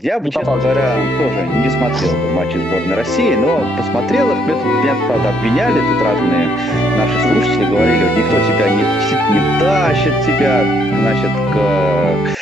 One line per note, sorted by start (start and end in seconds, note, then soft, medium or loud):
0.41 0.94 C2 soft
0.41 1.52 E4 soft
0.41 1.49 A4 medium
0.41 0.84 C5 soft
0.82 0.97 D5 soft
0.94 1.44 C4 soft
0.94 1.44 E4 soft
0.94 1.45 G4 soft
0.94 1.34 E5 soft
1.35 1.40 F5 soft
1.48 1.99 D2 soft
1.48 1.97 B3 soft
1.48 1.97 F4 soft
1.48 2.00 G4 soft
1.48 1.97 G4 soft
1.48 2.02 G4 soft
1.48 1.90 E5 medium
1.89 2.02 D5 soft
2.00 2.51 E2 soft
2.00 2.27 E4 soft
2.00 2.53 C5 soft
2.04 3.56 A4 soft
2.28 2.36 G4 soft
2.53 3.02 C4 soft
2.53 3.02 E4 soft
2.53 3.03 G4 soft
2.53 3.05 A4 soft
2.53 2.97 E5 soft
2.95 3.08 D5 soft
3.06 3.54 C4 soft
3.06 3.54 E4 soft
3.06 3.54 G4 soft
3.06 3.57 G4 soft
3.06 3.45 C5 medium
3.47 3.52 B4 medium
3.58 4.08 G2 soft
3.58 4.12 E4 soft
3.58 4.65 G4 soft
3.58 3.97 G4 soft
3.98 4.03 A4 soft
4.09 4.57 B3 soft
4.09 4.58 D4 soft
4.09 4.62 D4 soft
4.09 4.58 G4 soft
4.09 4.48 B4 soft
4.49 4.54 C5 soft
4.61 5.13 A2 soft
4.61 5.10 C4 soft
4.61 5.11 D4 soft
4.61 5.13 F#4 soft
4.61 5.12 F#4 soft
4.61 5.11 F#4 soft
4.61 4.99 B4 medium
5.00 5.05 A4 medium
5.13 5.65 B1 soft
5.13 6.19 E4 soft
5.13 5.65 G4 medium
5.13 5.21 G4 medium
5.40 5.65 F4 soft
5.65 6.14 B3 soft
5.65 6.14 D4 soft
5.65 6.18 E4 medium
5.65 6.15 G4 soft
5.65 6.08 B4 medium
6.07 6.20 A4 medium
6.17 6.67 B3 soft
6.17 7.75 D4 medium
6.17 6.71 D4 soft
6.17 6.67 D4 soft
6.17 6.57 G4 medium
6.17 6.68 G4 soft
6.57 6.70 G4 medium
6.70 7.22 B1 medium
6.70 7.78 F#4 medium
6.70 7.09 D5 medium
7.10 7.24 E5 medium
7.23 7.72 B3 soft
7.23 7.72 D4 soft
7.23 7.72 F#4 soft
7.23 7.61 F#5 medium
7.62 7.67 G5 medium
7.75 8.26 E2 soft
7.75 8.24 B3 soft
7.75 8.25 E4 soft
7.75 8.25 G4 soft
7.75 8.29 A4 soft
7.75 8.82 B4 medium
7.75 8.17 F#5 medium
8.16 8.27 E5 medium
8.28 8.79 A2 medium
8.28 9.33 G4 medium
8.28 8.66 E5 medium
8.67 8.72 F#5 medium
8.80 9.29 C#4 soft
8.80 9.29 E4 soft
8.80 9.29 G4 soft
8.80 9.84 A4 medium
8.80 9.21 G5 medium
9.20 9.33 A5 medium
9.32 9.84 D2 soft
9.32 9.82 A3 soft
9.32 9.82 D4 soft
9.32 9.85 F#4 soft
9.32 9.82 F#4 soft
9.32 9.72 G5 medium
9.73 9.85 F#5 medium
9.85 10.37 B1 soft
9.85 10.38 G4 medium
9.85 10.89 G4 soft
9.85 10.25 D5 medium
10.27 10.40 E5 medium
10.38 10.89 G3 soft
10.38 10.94 D4 soft
10.38 10.90 D4 soft
10.38 10.90 G4 soft
10.38 10.82 F#5 medium
10.80 10.92 G5 medium
10.92 11.46 C2 soft
10.92 11.43 G3 soft
10.92 11.44 C4 soft
10.92 11.48 E4 soft
10.92 11.46 G4 soft
10.92 11.44 G4 soft
10.92 11.35 E5 medium
11.34 11.49 C5 soft
11.46 12.02 D2 soft
11.46 12.35 D4 soft
11.46 12.02 G4 soft
11.46 12.04 B4 soft
12.02 12.35 G3 soft
12.02 12.35 A3 soft
12.02 12.35 G4 soft
12.02 12.35 A4 soft